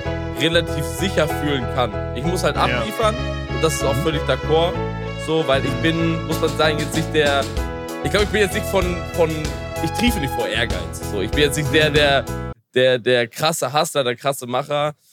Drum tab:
HH |----------------|----------------|----------------|x-x-x-xxx-xxx-x-|
CP |----------------|----------------|----------------|----x-------x---|
SD |----------------|----------------|--------oo-oo-oo|----o-------o---|
BD |----------------|----------------|----------------|o---o---o---o---|

HH |x-x-x-x-x-xxx-x-|
CP |----x-------x---|
SD |----o-------o---|
BD |o---o---o---o---|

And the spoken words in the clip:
relativ sicher fühlen kann. Ich muss halt Ja. abliefern und das ist auch Mhm. völlig d'accord, so, weil ich Mhm. bin, muss man sagen, jetzt nicht der, ich glaube, ich bin jetzt nicht von, von, ich triefe nicht vor Ehrgeiz. So, ich bin jetzt nicht der, der, der, der krasse Hustler, der krasse Macher,